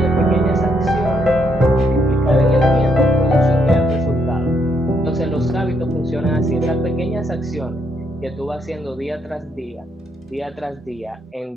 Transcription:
0, 0, Header, 1, 2, 480
1, 0, Start_track
1, 0, Key_signature, 1, "minor"
1, 0, Tempo, 699301
1, 1095, Time_signature, 3, 2, 24, 8
1, 2525, Tempo, 774194
1, 3005, Tempo, 903614
1, 3485, Tempo, 1075269
1, 3965, Tempo, 1123596
1, 4925, Tempo, 1071429
1, 6116, End_track
2, 0, Start_track
2, 0, Title_t, "Grand piano"
2, 0, Program_c, 0, 0
2, 0, Control_c, 0, 64, 127
2, 0, Note_on_c, 0, 28, 60
2, 0, Note_on_c, 0, 40, 69
2, 0, Note_on_c, 0, 66, 59
2, 0, Note_on_c, 0, 71, 60
2, 0, Note_on_c, 0, 78, 77
2, 114, Note_on_c, 0, 54, 47
2, 115, Note_on_c, 0, 55, 41
2, 120, Note_on_c, 0, 64, 46
2, 576, Note_off_c, 0, 78, 0
2, 585, Note_off_c, 0, 54, 0
2, 585, Note_off_c, 0, 66, 0
2, 585, Note_off_c, 0, 71, 0
2, 586, Note_off_c, 0, 55, 0
2, 588, Note_off_c, 0, 64, 0
2, 599, Note_on_c, 0, 79, 66
2, 716, Note_off_c, 0, 79, 0
2, 723, Note_on_c, 0, 76, 55
2, 856, Note_off_c, 0, 76, 0
2, 866, Note_on_c, 0, 72, 54
2, 867, Note_on_c, 0, 76, 70
2, 1066, Note_off_c, 0, 28, 0
2, 1067, Note_off_c, 0, 40, 0
2, 1087, Note_off_c, 0, 72, 0
2, 1101, Note_on_c, 0, 36, 49
2, 1106, Control_c, 0, 64, 0
2, 1108, Note_on_c, 0, 72, 55
2, 1111, Note_off_c, 0, 76, 0
2, 1116, Note_on_c, 0, 67, 44
2, 1207, Control_c, 0, 64, 127
2, 1344, Note_on_c, 0, 43, 35
2, 1537, Note_off_c, 0, 67, 0
2, 1562, Note_on_c, 0, 74, 54
2, 1574, Note_off_c, 0, 72, 0
2, 1577, Note_on_c, 0, 48, 37
2, 1607, Note_on_c, 0, 72, 50
2, 1620, Note_off_c, 0, 74, 0
2, 1669, Note_on_c, 0, 71, 50
2, 1674, Note_off_c, 0, 72, 0
2, 1736, Note_off_c, 0, 71, 0
2, 1737, Note_on_c, 0, 72, 50
2, 1795, Note_on_c, 0, 79, 72
2, 1801, Note_off_c, 0, 72, 0
2, 1804, Note_on_c, 0, 76, 58
2, 1809, Note_on_c, 0, 52, 40
2, 2023, Note_off_c, 0, 76, 0
2, 2033, Note_on_c, 0, 76, 68
2, 2036, Note_off_c, 0, 43, 0
2, 2042, Note_off_c, 0, 79, 0
2, 2046, Note_on_c, 0, 43, 42
2, 2048, Note_on_c, 0, 72, 51
2, 2267, Note_off_c, 0, 72, 0
2, 2272, Note_on_c, 0, 78, 63
2, 2275, Note_off_c, 0, 48, 0
2, 2283, Note_off_c, 0, 76, 0
2, 2284, Note_on_c, 0, 74, 55
2, 2285, Note_on_c, 0, 48, 41
2, 2501, Note_off_c, 0, 36, 0
2, 2507, Note_off_c, 0, 52, 0
2, 2511, Note_off_c, 0, 74, 0
2, 2514, Note_off_c, 0, 43, 0
2, 2521, Note_off_c, 0, 48, 0
2, 2529, Note_off_c, 0, 78, 0
2, 2529, Note_on_c, 0, 76, 65
2, 2534, Control_c, 0, 64, 0
2, 2534, Note_on_c, 0, 40, 49
2, 2536, Note_on_c, 0, 71, 46
2, 2639, Control_c, 0, 64, 127
2, 2761, Note_on_c, 0, 47, 38
2, 3010, Note_on_c, 0, 52, 42
2, 3232, Note_on_c, 0, 55, 37
2, 3466, Note_off_c, 0, 76, 0
2, 3469, Note_off_c, 0, 71, 0
2, 3481, Note_off_c, 0, 47, 0
2, 3488, Note_on_c, 0, 47, 35
2, 3712, Note_off_c, 0, 52, 0
2, 3719, Note_on_c, 0, 52, 28
2, 3874, Note_off_c, 0, 40, 0
2, 3880, Note_on_c, 0, 40, 32
2, 3906, Note_off_c, 0, 47, 0
2, 3913, Note_on_c, 0, 47, 30
2, 3942, Note_off_c, 0, 55, 0
2, 3948, Note_on_c, 0, 55, 28
2, 3959, Note_off_c, 0, 52, 0
2, 3970, Control_c, 0, 64, 0
2, 3981, Note_on_c, 0, 64, 29
2, 4010, Note_on_c, 0, 66, 32
2, 4033, Control_c, 0, 64, 127
2, 4044, Note_on_c, 0, 71, 36
2, 5493, Note_off_c, 0, 40, 0
2, 5526, Note_off_c, 0, 47, 0
2, 5562, Note_off_c, 0, 55, 0
2, 5595, Note_off_c, 0, 64, 0
2, 5626, Note_off_c, 0, 66, 0
2, 5661, Note_off_c, 0, 71, 0
2, 6116, End_track
0, 0, End_of_file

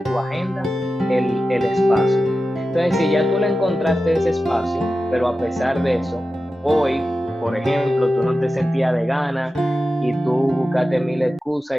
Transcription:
0, 0, Header, 1, 2, 480
1, 0, Start_track
1, 0, Tempo, 950872
1, 19, Time_signature, 4, 2, 24, 8
1, 5749, End_track
2, 0, Start_track
2, 0, Title_t, "Steel-string acoustic guitar"
2, 0, Program_c, 0, 25
2, 26, Note_on_c, 0, 48, 73
2, 27, Note_on_c, 0, 72, 93
2, 174, Note_on_c, 0, 60, 41
2, 316, Note_off_c, 0, 72, 0
2, 325, Note_on_c, 0, 69, 98
2, 411, Note_off_c, 0, 60, 0
2, 413, Note_on_c, 0, 60, 43
2, 503, Note_on_c, 0, 55, 67
2, 647, Note_off_c, 0, 60, 0
2, 649, Note_on_c, 0, 60, 45
2, 811, Note_on_c, 0, 67, 81
2, 885, Note_off_c, 0, 55, 0
2, 891, Note_on_c, 0, 55, 54
2, 979, Note_off_c, 0, 48, 0
2, 985, Note_on_c, 0, 48, 62
2, 986, Note_off_c, 0, 69, 0
2, 992, Note_on_c, 0, 69, 82
2, 1137, Note_off_c, 0, 60, 0
2, 1139, Note_on_c, 0, 60, 42
2, 1283, Note_off_c, 0, 67, 0
2, 1289, Note_on_c, 0, 64, 41
2, 1378, Note_off_c, 0, 60, 0
2, 1380, Note_on_c, 0, 60, 43
2, 1460, Note_off_c, 0, 55, 0
2, 1466, Note_on_c, 0, 55, 63
2, 1468, Note_off_c, 0, 69, 0
2, 1479, Note_on_c, 0, 70, 94
2, 1613, Note_off_c, 0, 60, 0
2, 1615, Note_on_c, 0, 60, 39
2, 1757, Note_off_c, 0, 64, 0
2, 1763, Note_on_c, 0, 64, 42
2, 1851, Note_off_c, 0, 55, 0
2, 1858, Note_on_c, 0, 55, 51
2, 1923, Note_off_c, 0, 48, 0
2, 1925, Note_off_c, 0, 55, 0
2, 1925, Note_off_c, 0, 64, 0
2, 1947, Note_on_c, 0, 41, 69
2, 1952, Note_off_c, 0, 70, 0
2, 1952, Note_on_c, 0, 69, 86
2, 2094, Note_off_c, 0, 69, 0
2, 2096, Note_on_c, 0, 67, 84
2, 2248, Note_on_c, 0, 65, 72
2, 2333, Note_off_c, 0, 67, 0
2, 2339, Note_off_c, 0, 60, 0
2, 2339, Note_on_c, 0, 60, 40
2, 2426, Note_on_c, 0, 57, 66
2, 2714, Note_off_c, 0, 60, 0
2, 2720, Note_on_c, 0, 60, 42
2, 2801, Note_off_c, 0, 57, 0
2, 2807, Note_on_c, 0, 57, 55
2, 2895, Note_off_c, 0, 41, 0
2, 2899, Note_off_c, 0, 60, 0
2, 2901, Note_on_c, 0, 41, 61
2, 2905, Note_on_c, 0, 60, 45
2, 3050, Note_off_c, 0, 60, 0
2, 3056, Note_on_c, 0, 60, 43
2, 3194, Note_off_c, 0, 60, 0
2, 3200, Note_on_c, 0, 60, 42
2, 3284, Note_off_c, 0, 60, 0
2, 3290, Note_on_c, 0, 60, 42
2, 3368, Note_off_c, 0, 57, 0
2, 3374, Note_on_c, 0, 57, 56
2, 3378, Note_off_c, 0, 65, 0
2, 3384, Note_on_c, 0, 65, 79
2, 3524, Note_off_c, 0, 60, 0
2, 3530, Note_on_c, 0, 60, 41
2, 3669, Note_off_c, 0, 41, 0
2, 3672, Note_on_c, 0, 45, 51
2, 3765, Note_on_c, 0, 46, 55
2, 3767, Note_off_c, 0, 45, 0
2, 3836, Note_off_c, 0, 57, 0
2, 3858, Note_on_c, 0, 48, 68
2, 3861, Note_off_c, 0, 46, 0
2, 3862, Note_off_c, 0, 60, 0
2, 3864, Note_off_c, 0, 65, 0
2, 3864, Note_on_c, 0, 67, 79
2, 4149, Note_on_c, 0, 52, 49
2, 4333, Note_off_c, 0, 52, 0
2, 4339, Note_on_c, 0, 52, 62
2, 4340, Note_off_c, 0, 48, 0
2, 4798, Note_off_c, 0, 52, 0
2, 4820, Note_on_c, 0, 50, 65
2, 4822, Note_off_c, 0, 67, 0
2, 4833, Note_on_c, 0, 65, 78
2, 5113, Note_on_c, 0, 53, 43
2, 5289, Note_off_c, 0, 53, 0
2, 5295, Note_on_c, 0, 53, 62
2, 5749, Note_off_c, 0, 50, 0
2, 5749, Note_off_c, 0, 53, 0
2, 5749, Note_off_c, 0, 65, 0
2, 5749, End_track
0, 0, End_of_file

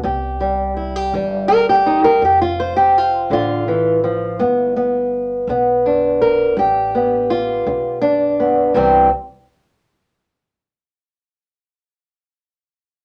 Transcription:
0, 0, Header, 1, 3, 480
1, 0, Start_track
1, 0, Tempo, 725777
1, 27, Time_signature, 12, 3, 24, 8
1, 8629, End_track
2, 0, Start_track
2, 0, Title_t, "Steel-string acoustic guitar"
2, 0, Program_c, 0, 25
2, 23, Note_on_c, 0, 48, 71
2, 31, Note_on_c, 0, 67, 46
2, 268, Note_on_c, 0, 55, 48
2, 457, Note_off_c, 0, 48, 0
2, 504, Note_off_c, 0, 67, 0
2, 507, Note_on_c, 0, 64, 45
2, 634, Note_off_c, 0, 64, 0
2, 634, Note_on_c, 0, 67, 41
2, 748, Note_off_c, 0, 55, 0
2, 755, Note_on_c, 0, 52, 67
2, 760, Note_on_c, 0, 55, 46
2, 977, Note_off_c, 0, 67, 0
2, 980, Note_on_c, 0, 70, 110
2, 1104, Note_off_c, 0, 70, 0
2, 1120, Note_on_c, 0, 67, 96
2, 1184, Note_off_c, 0, 52, 0
2, 1232, Note_on_c, 0, 63, 77
2, 1349, Note_off_c, 0, 67, 0
2, 1350, Note_off_c, 0, 63, 0
2, 1351, Note_on_c, 0, 70, 98
2, 1468, Note_on_c, 0, 53, 78
2, 1469, Note_off_c, 0, 70, 0
2, 1472, Note_off_c, 0, 55, 0
2, 1486, Note_on_c, 0, 67, 74
2, 1594, Note_off_c, 0, 67, 0
2, 1597, Note_on_c, 0, 65, 83
2, 1717, Note_on_c, 0, 72, 78
2, 1826, Note_off_c, 0, 65, 0
2, 1828, Note_on_c, 0, 67, 83
2, 1900, Note_off_c, 0, 53, 0
2, 1969, Note_off_c, 0, 67, 0
2, 1969, Note_on_c, 0, 65, 91
2, 2188, Note_on_c, 0, 50, 66
2, 2195, Note_off_c, 0, 65, 0
2, 2203, Note_on_c, 0, 65, 99
2, 2312, Note_off_c, 0, 72, 0
2, 2428, Note_off_c, 0, 50, 0
2, 2433, Note_on_c, 0, 52, 60
2, 2667, Note_off_c, 0, 52, 0
2, 2670, Note_on_c, 0, 53, 54
2, 2906, Note_on_c, 0, 43, 74
2, 2908, Note_on_c, 0, 59, 50
2, 2909, Note_off_c, 0, 53, 0
2, 3143, Note_off_c, 0, 59, 0
2, 3151, Note_on_c, 0, 59, 47
2, 3339, Note_off_c, 0, 43, 0
2, 3630, Note_off_c, 0, 59, 0
2, 3632, Note_on_c, 0, 50, 56
2, 3637, Note_on_c, 0, 59, 48
2, 3873, Note_off_c, 0, 65, 0
2, 3875, Note_on_c, 0, 62, 46
2, 4062, Note_off_c, 0, 50, 0
2, 4111, Note_on_c, 0, 70, 76
2, 4343, Note_on_c, 0, 43, 77
2, 4349, Note_off_c, 0, 70, 0
2, 4357, Note_on_c, 0, 67, 77
2, 4588, Note_off_c, 0, 59, 0
2, 4595, Note_on_c, 0, 59, 43
2, 4778, Note_off_c, 0, 43, 0
2, 4827, Note_off_c, 0, 62, 0
2, 4830, Note_on_c, 0, 65, 88
2, 5070, Note_on_c, 0, 50, 64
2, 5298, Note_off_c, 0, 65, 0
2, 5301, Note_on_c, 0, 62, 83
2, 5313, Note_off_c, 0, 67, 0
2, 5502, Note_off_c, 0, 50, 0
2, 5546, Note_off_c, 0, 59, 0
2, 5554, Note_on_c, 0, 59, 41
2, 5763, Note_off_c, 0, 59, 0
2, 5783, Note_on_c, 0, 48, 60
2, 5785, Note_off_c, 0, 62, 0
2, 5787, Note_on_c, 0, 52, 56
2, 5791, Note_on_c, 0, 55, 57
2, 5796, Note_on_c, 0, 60, 78
2, 6002, Note_off_c, 0, 48, 0
2, 6004, Note_off_c, 0, 52, 0
2, 6006, Note_off_c, 0, 55, 0
2, 6016, Note_off_c, 0, 60, 0
2, 8629, End_track
3, 0, Start_track
3, 0, Title_t, "Upright bass"
3, 0, Program_c, 1, 32
3, 29, Note_on_c, 1, 36, 92
3, 726, Note_off_c, 1, 36, 0
3, 751, Note_on_c, 1, 31, 90
3, 1447, Note_off_c, 1, 31, 0
3, 1470, Note_on_c, 1, 29, 83
3, 2167, Note_off_c, 1, 29, 0
3, 2183, Note_on_c, 1, 33, 89
3, 2884, Note_off_c, 1, 33, 0
3, 2910, Note_on_c, 1, 31, 89
3, 3607, Note_off_c, 1, 31, 0
3, 3620, Note_on_c, 1, 35, 87
3, 4323, Note_off_c, 1, 35, 0
3, 4347, Note_on_c, 1, 33, 79
3, 5046, Note_off_c, 1, 33, 0
3, 5069, Note_on_c, 1, 35, 78
3, 5767, Note_off_c, 1, 35, 0
3, 5782, Note_on_c, 1, 36, 86
3, 6008, Note_off_c, 1, 36, 0
3, 8629, End_track
0, 0, End_of_file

